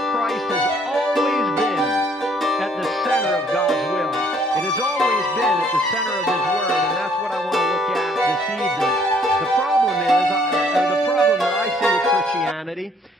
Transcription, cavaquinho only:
0.00 0.29 D4 medium
0.00 0.28 G4 medium
0.00 0.29 B4 medium
0.00 0.29 D5 medium
0.29 0.50 D4 medium
0.29 0.49 G4 medium
0.29 0.49 B4 medium
0.29 0.48 D5 medium
0.49 1.15 D4 soft
0.49 0.95 G4 soft
0.49 0.93 B4 soft
0.49 0.93 D5 soft
0.94 1.15 G4 soft
0.94 1.15 B4 soft
0.94 1.15 D5 soft
1.15 1.56 D4 medium
1.15 1.57 G4 medium
1.15 1.57 B4 medium
1.15 1.59 D5 medium
1.57 1.77 D4 medium
1.57 1.77 G4 medium
1.57 1.77 B4 medium
1.57 1.76 D5 medium
1.77 2.40 D4 soft
1.77 2.22 G4 soft
1.77 2.20 B4 soft
1.77 2.20 D5 soft
2.21 2.40 G4 soft
2.21 2.41 B4 soft
2.21 2.41 D5 soft
2.41 2.81 D#4 medium
2.41 2.83 G4 medium
2.41 2.84 C5 medium
2.41 2.85 D5 medium
2.83 3.04 D#4 medium
2.83 3.04 G4 medium
2.83 3.04 C5 medium
2.83 3.03 D5 medium
3.04 3.48 D#4 soft
3.04 3.48 G4 soft
3.04 3.47 C5 medium
3.04 3.47 D5 medium
3.47 3.67 G4 soft
3.47 3.68 C5 soft
3.47 3.69 D5 soft
3.68 4.11 D#4 medium
3.68 4.12 G4 medium
3.68 4.13 C5 medium
3.68 4.13 D5 medium
4.13 4.33 D#4 medium
4.13 4.33 G4 medium
4.13 4.32 C5 medium
4.13 4.32 D5 medium
4.33 4.78 D#4 soft
4.33 4.77 G4 soft
4.33 4.77 C5 soft
4.33 4.76 D5 soft
4.76 4.99 G4 soft
4.76 4.99 C5 soft
4.76 4.98 D5 soft
4.99 5.40 F#4 medium
4.99 5.43 A4 medium
4.99 5.42 C5 medium
4.99 5.43 D5 medium
5.42 5.63 F#4 medium
5.42 5.63 A4 soft
5.42 5.63 C5 medium
5.42 5.62 D5 medium
5.63 6.07 F#4 soft
5.63 6.07 A4 soft
5.63 6.06 C5 soft
5.63 6.06 D5 soft
6.07 6.26 A4 soft
6.07 6.26 C5 soft
6.07 6.27 D5 soft
6.27 6.67 F#4 medium
6.27 6.68 A4 medium
6.27 6.68 C5 medium
6.27 6.69 D5 medium
6.69 6.90 F#4 medium
6.69 6.90 A4 medium
6.69 6.89 C5 medium
6.69 6.89 D5 medium
6.90 7.33 F#4 soft
6.90 7.33 A4 soft
6.90 7.31 C5 soft
6.90 7.31 D5 soft
7.32 7.52 A4 soft
7.32 7.53 C5 soft
7.32 7.53 D5 soft
7.52 7.94 G4 medium
7.52 7.95 A4 medium
7.52 7.95 B4 medium
7.52 7.97 D5 loud
7.95 8.16 G4 medium
7.95 8.15 A4 medium
7.95 8.15 B4 medium
7.95 8.15 D5 medium
8.16 8.58 G4 soft
8.16 8.59 A4 soft
8.16 8.57 B4 soft
8.16 8.58 D5 medium
8.58 8.80 A4 soft
8.58 8.79 B4 soft
8.58 8.80 D5 soft
8.80 9.22 G4 medium
8.80 9.23 A4 medium
8.80 9.22 B4 medium
8.80 9.23 D5 medium
9.23 9.44 G4 medium
9.23 9.44 A4 medium
9.23 9.44 B4 medium
9.23 9.43 D5 medium
9.44 9.89 G4 soft
9.44 9.89 A4 soft
9.44 9.87 B4 soft
9.44 9.87 D5 soft
9.88 10.08 A4 soft
9.88 10.09 B4 soft
9.88 10.08 D5 soft
10.08 10.51 D4 medium
10.08 10.51 A4 medium
10.08 10.51 D5 medium
10.08 10.52 F#5 medium
10.52 10.74 D4 medium
10.52 10.75 A4 medium
10.52 10.75 D5 medium
10.52 10.74 F#5 medium
10.75 11.19 D4 medium
10.75 11.18 A4 soft
10.75 11.17 D5 soft
10.75 11.17 F#5 soft
11.18 11.39 A4 soft
11.18 11.40 D5 soft
11.18 11.40 F#5 soft
11.40 11.81 G#4 medium
11.40 11.82 B4 medium
11.40 11.83 C#5 medium
11.40 11.83 F5 medium
11.82 12.04 G#4 medium
11.82 12.03 B4 medium
11.82 12.03 C#5 medium
11.82 12.03 F5 medium
12.04 12.47 G#4 soft
12.04 12.46 B4 medium
12.04 12.47 C#5 soft
12.04 12.45 F5 soft
12.46 12.52 B4 soft
12.46 12.52 C#5 soft
12.46 12.52 F5 soft

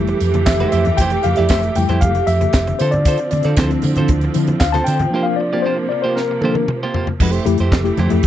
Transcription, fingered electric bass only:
0.00 0.12 F1 medium
0.21 0.48 F2 loud
0.47 0.64 F1 loud
0.73 0.90 F2 medium
0.98 1.16 F1 medium
1.25 1.34 F2 medium
1.39 1.47 F2 medium
1.50 1.68 F1 loud
1.77 1.85 F2 loud
1.90 1.98 F2 medium
2.03 2.20 F1 loud
2.27 2.45 F2 medium
2.54 2.71 F1 loud
2.81 3.15 D3 medium
3.33 3.41 D3 medium
3.45 3.54 D3 medium
3.57 3.75 D2 loud
3.84 3.93 D3 loud
3.97 4.06 D3 loud
4.09 4.27 D2 loud
4.36 4.53 D3 medium
4.61 4.78 D2 loud
4.88 5.05 D3 loud
7.21 7.38 F1 medium
7.46 7.55 F2 medium
7.60 7.69 F2 medium
7.72 7.90 F1 loud
7.98 8.07 F2 medium
8.11 8.20 F2 loud

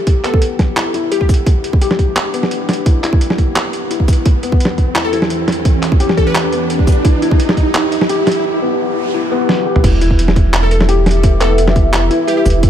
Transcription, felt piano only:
0.00 0.77 E4 medium
0.00 0.23 G4 loud
0.24 0.75 B3 medium
0.77 0.93 E4 medium
0.94 1.62 E4 loud
1.81 2.32 G4 loud
2.34 2.84 B3 medium
2.86 3.02 E4 medium
3.04 3.72 E4 loud
3.91 4.07 E4 medium
4.43 4.94 B3 medium
4.95 5.11 E4 medium
5.13 5.81 E4 loud
6.00 6.51 G4 loud
6.52 7.03 B3 medium
7.05 7.21 E4 medium
7.22 7.90 E4 loud
8.09 8.60 G4 loud
8.62 9.12 B3 medium
9.14 9.31 E4 medium
9.31 9.47 B3 loud
9.66 9.82 G4 medium
9.84 10.00 E4 medium
10.01 10.69 E4 loud
10.89 11.39 G4 loud
11.41 11.92 B3 medium
11.93 12.09 E4 medium
12.11 12.69 E4 loud

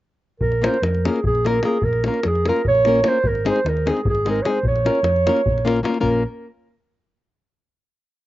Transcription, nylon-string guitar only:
0.62 0.76 A#3 medium
0.62 0.77 C#4 soft
0.62 0.77 F4 soft
0.62 0.77 A#4 medium
1.05 1.18 A#3 medium
1.05 1.19 C#4 soft
1.05 1.19 F4 soft
1.05 1.20 A#4 medium
1.45 1.58 A#3 medium
1.45 1.58 C#4 soft
1.45 1.59 F4 medium
1.45 1.59 A#4 medium
1.63 1.77 A#3 soft
1.63 1.77 C#4 soft
1.63 1.78 F4 soft
1.63 1.78 A#4 medium
2.06 2.19 A#3 medium
2.06 2.19 C#4 soft
2.06 2.20 F4 soft
2.06 2.20 A#4 medium
2.48 2.60 A#3 medium
2.48 2.60 C#4 soft
2.48 2.61 F4 medium
2.48 2.61 A#4 medium
2.87 3.00 A#3 medium
2.87 3.00 C#4 medium
2.87 3.00 F4 medium
2.87 3.00 A#4 medium
3.03 3.17 A#3 medium
3.03 3.18 C#4 medium
3.03 3.18 F4 medium
3.03 3.18 A#4 medium
3.45 3.59 G#3 medium
3.45 3.59 C4 medium
3.45 3.59 D#4 soft
3.45 3.60 G#4 medium
3.86 4.00 G#3 medium
3.86 4.00 C4 soft
3.86 4.00 D#4 medium
3.86 4.01 G#4 medium
4.25 4.39 G#3 medium
4.25 4.39 C4 medium
4.25 4.40 D#4 medium
4.25 4.40 G#4 medium
4.45 4.58 G#3 medium
4.45 4.58 C4 medium
4.45 4.58 D#4 soft
4.45 4.59 G#4 medium
4.85 4.99 A#3 soft
4.85 4.99 C#4 soft
4.85 4.99 F4 soft
4.85 4.99 A#4 medium
5.26 5.40 A#3 medium
5.26 5.40 C#4 medium
5.26 5.41 F4 medium
5.26 5.41 A#4 medium
5.65 5.78 A#3 medium
5.65 5.79 C#4 medium
5.65 5.79 F4 medium
5.65 5.80 A#4 medium
5.83 5.97 A#3 medium
5.83 5.97 C#4 medium
5.83 5.97 F4 medium
5.83 5.98 A#4 medium
6.00 6.23 A#3 medium
6.00 6.22 C#4 soft
6.00 6.22 F4 medium
6.00 6.22 A#4 medium

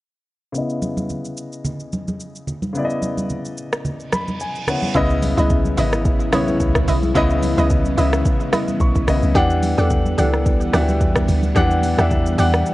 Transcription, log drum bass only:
4.95 5.35 C#2 loud
5.38 5.75 C#2 loud
5.78 6.34 G#1 loud
6.33 6.58 B1 medium
6.60 6.86 C#2 medium
6.88 7.13 B1 loud
7.15 7.55 C#2 loud
7.58 7.95 C#2 loud
7.98 8.23 C#2 loud
8.80 9.06 B1 medium
9.08 9.22 B1 medium
9.23 9.35 C#2 medium
9.35 9.75 E2 loud
9.78 10.15 E2 loud
10.18 10.69 C#2 loud
10.73 11.02 D2 medium
11.01 11.26 E2 loud
11.28 11.54 D2 loud
11.56 11.95 E2 loud
11.98 12.35 E2 loud
12.38 12.64 E2 loud

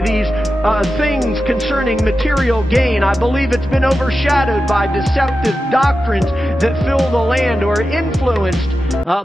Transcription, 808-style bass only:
0.00 1.95 G#1 loud
1.99 2.36 G#1 loud
2.38 2.74 C2 loud
2.76 3.70 C#2 loud
3.73 5.03 C#2 loud
5.07 5.44 C#2 loud
5.83 6.20 C#2 loud
6.22 6.79 D#2 loud
6.81 8.10 D#2 loud
8.15 8.51 D#2 loud
8.53 9.03 C2 loud

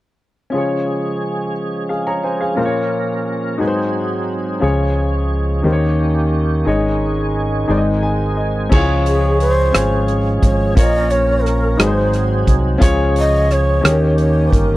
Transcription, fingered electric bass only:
4.63 5.61 C#2 medium
5.65 6.63 D#2 medium
6.67 7.65 G#1 medium
7.69 8.68 G#1 medium
8.72 9.70 C#2 medium
9.75 10.39 G#1 medium
10.43 10.74 G#1 medium
10.77 11.75 A#1 medium
11.79 12.43 G#1 medium
12.48 12.79 C2 medium
12.82 13.80 C#2 medium
13.85 14.49 D#2 medium
14.52 14.76 G1 medium

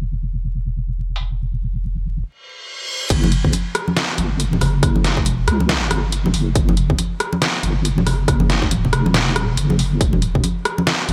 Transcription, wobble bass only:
0.00 2.24 E1 medium
3.10 3.52 F#1 loud
4.18 4.60 G1 loud
4.61 5.21 F#1 loud
5.21 5.46 F1 loud
5.48 5.89 C#2 medium
5.91 6.32 G1 loud
6.34 6.54 F#1 loud
6.55 6.97 F#1 medium
7.63 8.05 G1 loud
8.06 8.91 F#1 loud
8.93 9.56 E1 loud
9.57 9.99 F#1 loud
10.01 10.42 E1 loud
11.09 11.13 F#1 loud

